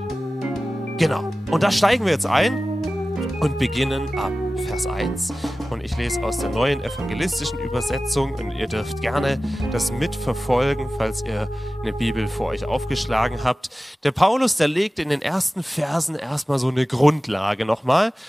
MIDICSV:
0, 0, Header, 1, 5, 480
1, 0, Start_track
1, 0, Key_signature, -4, "major"
1, 0, Tempo, 459067
1, 583, Time_signature, 4, 2, 24, 8
1, 15621, End_track
2, 0, Start_track
2, 0, Title_t, "Tonewheel organ"
2, 0, Program_c, 0, 16
2, 0, Note_on_c, 0, 68, 89
2, 125, Note_on_c, 0, 67, 83
2, 136, Note_off_c, 0, 68, 0
2, 452, Note_off_c, 0, 67, 0
2, 457, Note_on_c, 0, 65, 75
2, 594, Note_on_c, 0, 67, 86
2, 600, Note_off_c, 0, 65, 0
2, 900, Note_off_c, 0, 67, 0
2, 912, Note_on_c, 0, 67, 81
2, 1357, Note_off_c, 0, 67, 0
2, 2521, Note_on_c, 0, 63, 83
2, 3004, Note_off_c, 0, 63, 0
2, 3006, Note_on_c, 0, 67, 91
2, 3299, Note_off_c, 0, 67, 0
2, 3353, Note_on_c, 0, 70, 94
2, 3411, Note_off_c, 0, 70, 0
2, 3486, Note_on_c, 0, 68, 97
2, 3810, Note_off_c, 0, 68, 0
2, 3822, Note_on_c, 0, 70, 85
2, 3947, Note_off_c, 0, 70, 0
2, 3976, Note_on_c, 0, 68, 92
2, 4295, Note_off_c, 0, 68, 0
2, 4320, Note_on_c, 0, 66, 96
2, 4776, Note_off_c, 0, 66, 0
2, 4789, Note_on_c, 0, 66, 78
2, 4923, Note_off_c, 0, 66, 0
2, 4944, Note_on_c, 0, 66, 76
2, 5370, Note_off_c, 0, 66, 0
2, 6374, Note_on_c, 0, 65, 84
2, 6851, Note_off_c, 0, 65, 0
2, 6867, Note_on_c, 0, 68, 88
2, 7152, Note_off_c, 0, 68, 0
2, 7194, Note_on_c, 0, 72, 91
2, 7314, Note_off_c, 0, 72, 0
2, 7334, Note_on_c, 0, 70, 84
2, 7475, Note_off_c, 0, 70, 0
2, 7657, Note_on_c, 0, 70, 88
2, 8139, Note_off_c, 0, 70, 0
2, 8152, Note_on_c, 0, 68, 74
2, 8274, Note_off_c, 0, 68, 0
2, 8295, Note_on_c, 0, 68, 88
2, 8774, Note_off_c, 0, 68, 0
2, 8774, Note_on_c, 0, 65, 74
2, 9066, Note_off_c, 0, 65, 0
2, 9112, Note_on_c, 0, 67, 71
2, 9682, Note_off_c, 0, 67, 0
2, 10059, Note_on_c, 0, 68, 66
2, 14100, Note_off_c, 0, 68, 0
2, 15621, End_track
3, 0, Start_track
3, 0, Title_t, "Hollow-body jazz guitar"
3, 0, Program_c, 1, 26
3, 437, Note_on_c, 1, 56, 59
3, 442, Note_on_c, 1, 61, 68
3, 445, Note_on_c, 1, 63, 66
3, 1034, Note_off_c, 1, 56, 0
3, 1036, Note_off_c, 1, 61, 0
3, 1038, Note_off_c, 1, 63, 0
3, 1542, Note_on_c, 1, 57, 56
3, 1544, Note_on_c, 1, 61, 57
3, 1549, Note_on_c, 1, 67, 64
3, 1556, Note_on_c, 1, 71, 57
3, 1836, Note_off_c, 1, 57, 0
3, 1838, Note_off_c, 1, 61, 0
3, 1840, Note_off_c, 1, 67, 0
3, 1844, Note_off_c, 1, 71, 0
3, 3312, Note_on_c, 1, 56, 59
3, 3313, Note_on_c, 1, 67, 63
3, 3314, Note_on_c, 1, 60, 62
3, 3322, Note_on_c, 1, 70, 59
3, 3446, Note_off_c, 1, 56, 0
3, 3446, Note_off_c, 1, 67, 0
3, 3447, Note_off_c, 1, 60, 0
3, 3451, Note_off_c, 1, 70, 0
3, 4426, Note_on_c, 1, 58, 65
3, 4435, Note_on_c, 1, 63, 62
3, 4442, Note_on_c, 1, 66, 63
3, 4718, Note_off_c, 1, 58, 0
3, 4723, Note_off_c, 1, 63, 0
3, 4727, Note_off_c, 1, 66, 0
3, 5231, Note_on_c, 1, 53, 58
3, 5238, Note_on_c, 1, 60, 62
3, 5238, Note_on_c, 1, 63, 69
3, 5247, Note_on_c, 1, 69, 56
3, 5365, Note_off_c, 1, 53, 0
3, 5369, Note_off_c, 1, 60, 0
3, 5369, Note_off_c, 1, 63, 0
3, 5373, Note_off_c, 1, 69, 0
3, 6691, Note_on_c, 1, 58, 52
3, 6692, Note_on_c, 1, 61, 59
3, 6696, Note_on_c, 1, 68, 58
3, 6698, Note_on_c, 1, 72, 57
3, 6816, Note_off_c, 1, 58, 0
3, 6817, Note_off_c, 1, 61, 0
3, 6819, Note_off_c, 1, 68, 0
3, 6820, Note_off_c, 1, 72, 0
3, 7308, Note_on_c, 1, 53, 50
3, 7308, Note_on_c, 1, 58, 47
3, 7317, Note_on_c, 1, 63, 49
3, 7322, Note_on_c, 1, 67, 49
3, 7601, Note_off_c, 1, 53, 0
3, 7601, Note_off_c, 1, 58, 0
3, 7606, Note_off_c, 1, 63, 0
3, 7608, Note_off_c, 1, 67, 0
3, 9571, Note_on_c, 1, 51, 60
3, 9575, Note_on_c, 1, 55, 64
3, 9582, Note_on_c, 1, 61, 68
3, 9585, Note_on_c, 1, 65, 73
3, 9698, Note_off_c, 1, 51, 0
3, 9700, Note_off_c, 1, 55, 0
3, 9703, Note_off_c, 1, 61, 0
3, 9705, Note_off_c, 1, 65, 0
3, 9971, Note_on_c, 1, 56, 52
3, 10077, Note_on_c, 1, 60, 58
3, 10232, Note_on_c, 1, 70, 60
3, 14053, Note_off_c, 1, 56, 0
3, 14160, Note_off_c, 1, 60, 0
3, 14315, Note_off_c, 1, 70, 0
3, 15621, End_track
4, 0, Start_track
4, 0, Title_t, "Tonewheel organ"
4, 0, Program_c, 2, 16
4, 100, Note_on_c, 2, 48, 76
4, 566, Note_off_c, 2, 48, 0
4, 574, Note_on_c, 2, 46, 78
4, 1042, Note_off_c, 2, 46, 0
4, 1055, Note_on_c, 2, 44, 77
4, 1523, Note_off_c, 2, 44, 0
4, 1529, Note_on_c, 2, 45, 74
4, 2000, Note_off_c, 2, 45, 0
4, 2010, Note_on_c, 2, 43, 74
4, 2480, Note_off_c, 2, 43, 0
4, 2489, Note_on_c, 2, 44, 84
4, 2959, Note_off_c, 2, 44, 0
4, 2969, Note_on_c, 2, 41, 79
4, 3439, Note_off_c, 2, 41, 0
4, 3447, Note_on_c, 2, 39, 80
4, 3918, Note_off_c, 2, 39, 0
4, 3926, Note_on_c, 2, 37, 79
4, 4398, Note_off_c, 2, 37, 0
4, 4410, Note_on_c, 2, 36, 76
4, 4880, Note_off_c, 2, 36, 0
4, 4896, Note_on_c, 2, 34, 82
4, 5364, Note_off_c, 2, 34, 0
4, 5380, Note_on_c, 2, 41, 75
4, 5535, Note_off_c, 2, 41, 0
4, 5538, Note_on_c, 2, 39, 49
4, 5699, Note_off_c, 2, 39, 0
4, 5702, Note_on_c, 2, 36, 58
4, 5838, Note_off_c, 2, 36, 0
4, 5850, Note_on_c, 2, 36, 72
4, 6321, Note_off_c, 2, 36, 0
4, 6339, Note_on_c, 2, 34, 82
4, 6938, Note_off_c, 2, 34, 0
4, 6983, Note_on_c, 2, 36, 57
4, 7127, Note_on_c, 2, 31, 61
4, 7131, Note_off_c, 2, 36, 0
4, 7283, Note_off_c, 2, 31, 0
4, 7298, Note_on_c, 2, 29, 70
4, 8219, Note_off_c, 2, 29, 0
4, 8257, Note_on_c, 2, 34, 78
4, 9028, Note_off_c, 2, 34, 0
4, 9072, Note_on_c, 2, 40, 64
4, 9213, Note_off_c, 2, 40, 0
4, 9225, Note_on_c, 2, 39, 74
4, 9993, Note_off_c, 2, 39, 0
4, 10038, Note_on_c, 2, 32, 78
4, 14079, Note_off_c, 2, 32, 0
4, 15621, End_track
5, 0, Start_track
5, 0, Title_t, "Drums"
5, 101, Note_on_c, 9, 44, 53
5, 101, Note_on_c, 9, 51, 65
5, 103, Note_on_c, 9, 36, 23
5, 206, Note_off_c, 9, 44, 0
5, 206, Note_off_c, 9, 51, 0
5, 208, Note_off_c, 9, 36, 0
5, 432, Note_on_c, 9, 51, 44
5, 537, Note_off_c, 9, 51, 0
5, 581, Note_on_c, 9, 36, 19
5, 583, Note_on_c, 9, 51, 59
5, 686, Note_off_c, 9, 36, 0
5, 687, Note_off_c, 9, 51, 0
5, 1054, Note_on_c, 9, 44, 51
5, 1054, Note_on_c, 9, 51, 64
5, 1056, Note_on_c, 9, 36, 22
5, 1159, Note_off_c, 9, 44, 0
5, 1159, Note_off_c, 9, 51, 0
5, 1161, Note_off_c, 9, 36, 0
5, 1382, Note_on_c, 9, 51, 43
5, 1487, Note_off_c, 9, 51, 0
5, 1533, Note_on_c, 9, 36, 17
5, 1536, Note_on_c, 9, 51, 57
5, 1638, Note_off_c, 9, 36, 0
5, 1640, Note_off_c, 9, 51, 0
5, 2003, Note_on_c, 9, 44, 47
5, 2003, Note_on_c, 9, 51, 60
5, 2010, Note_on_c, 9, 36, 21
5, 2107, Note_off_c, 9, 44, 0
5, 2107, Note_off_c, 9, 51, 0
5, 2114, Note_off_c, 9, 36, 0
5, 2340, Note_on_c, 9, 51, 42
5, 2342, Note_on_c, 9, 38, 41
5, 2444, Note_off_c, 9, 51, 0
5, 2446, Note_off_c, 9, 38, 0
5, 2492, Note_on_c, 9, 36, 21
5, 2496, Note_on_c, 9, 51, 50
5, 2596, Note_off_c, 9, 36, 0
5, 2600, Note_off_c, 9, 51, 0
5, 2965, Note_on_c, 9, 44, 54
5, 2965, Note_on_c, 9, 51, 62
5, 2970, Note_on_c, 9, 36, 18
5, 3069, Note_off_c, 9, 44, 0
5, 3069, Note_off_c, 9, 51, 0
5, 3074, Note_off_c, 9, 36, 0
5, 3298, Note_on_c, 9, 51, 42
5, 3403, Note_off_c, 9, 51, 0
5, 3441, Note_on_c, 9, 51, 57
5, 3449, Note_on_c, 9, 36, 21
5, 3546, Note_off_c, 9, 51, 0
5, 3554, Note_off_c, 9, 36, 0
5, 3921, Note_on_c, 9, 44, 53
5, 3921, Note_on_c, 9, 51, 65
5, 3931, Note_on_c, 9, 36, 19
5, 4025, Note_off_c, 9, 44, 0
5, 4025, Note_off_c, 9, 51, 0
5, 4036, Note_off_c, 9, 36, 0
5, 4258, Note_on_c, 9, 51, 43
5, 4363, Note_off_c, 9, 51, 0
5, 4402, Note_on_c, 9, 51, 49
5, 4413, Note_on_c, 9, 36, 21
5, 4507, Note_off_c, 9, 51, 0
5, 4518, Note_off_c, 9, 36, 0
5, 4896, Note_on_c, 9, 44, 49
5, 4896, Note_on_c, 9, 51, 62
5, 4897, Note_on_c, 9, 36, 20
5, 5001, Note_off_c, 9, 44, 0
5, 5001, Note_off_c, 9, 51, 0
5, 5002, Note_off_c, 9, 36, 0
5, 5226, Note_on_c, 9, 51, 44
5, 5330, Note_off_c, 9, 51, 0
5, 5537, Note_on_c, 9, 38, 51
5, 5642, Note_off_c, 9, 38, 0
5, 5687, Note_on_c, 9, 38, 77
5, 5792, Note_off_c, 9, 38, 0
5, 5852, Note_on_c, 9, 44, 58
5, 5854, Note_on_c, 9, 38, 52
5, 5957, Note_off_c, 9, 44, 0
5, 5959, Note_off_c, 9, 38, 0
5, 6186, Note_on_c, 9, 49, 65
5, 6188, Note_on_c, 9, 36, 67
5, 6291, Note_off_c, 9, 49, 0
5, 6293, Note_off_c, 9, 36, 0
5, 6339, Note_on_c, 9, 36, 32
5, 6444, Note_off_c, 9, 36, 0
5, 6676, Note_on_c, 9, 38, 36
5, 6781, Note_off_c, 9, 38, 0
5, 6826, Note_on_c, 9, 42, 51
5, 6930, Note_off_c, 9, 42, 0
5, 7150, Note_on_c, 9, 46, 35
5, 7255, Note_off_c, 9, 46, 0
5, 7302, Note_on_c, 9, 36, 32
5, 7309, Note_on_c, 9, 46, 41
5, 7407, Note_off_c, 9, 36, 0
5, 7414, Note_off_c, 9, 46, 0
5, 7781, Note_on_c, 9, 42, 47
5, 7783, Note_on_c, 9, 37, 55
5, 7885, Note_off_c, 9, 42, 0
5, 7887, Note_off_c, 9, 37, 0
5, 8114, Note_on_c, 9, 46, 38
5, 8219, Note_off_c, 9, 46, 0
5, 8264, Note_on_c, 9, 36, 31
5, 8264, Note_on_c, 9, 46, 40
5, 8368, Note_off_c, 9, 36, 0
5, 8368, Note_off_c, 9, 46, 0
5, 8752, Note_on_c, 9, 42, 47
5, 8856, Note_off_c, 9, 42, 0
5, 9071, Note_on_c, 9, 46, 33
5, 9176, Note_off_c, 9, 46, 0
5, 9222, Note_on_c, 9, 46, 41
5, 9225, Note_on_c, 9, 36, 29
5, 9327, Note_off_c, 9, 46, 0
5, 9330, Note_off_c, 9, 36, 0
5, 9712, Note_on_c, 9, 48, 38
5, 9817, Note_off_c, 9, 48, 0
5, 9868, Note_on_c, 9, 48, 48
5, 9973, Note_off_c, 9, 48, 0
5, 10034, Note_on_c, 9, 49, 53
5, 10036, Note_on_c, 9, 36, 50
5, 10139, Note_off_c, 9, 49, 0
5, 10141, Note_off_c, 9, 36, 0
5, 15621, End_track
0, 0, End_of_file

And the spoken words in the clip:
Genau. Und da steigen wir jetzt ein und beginnen ab Vers 1 und ich lese aus der neuen evangelistischen Übersetzung und ihr dürft gerne das mitverfolgen, falls ihr eine Bibel vor euch aufgeschlagen habt. Der Paulus, der legt in den ersten Versen erstmal so eine Grundlage nochmal,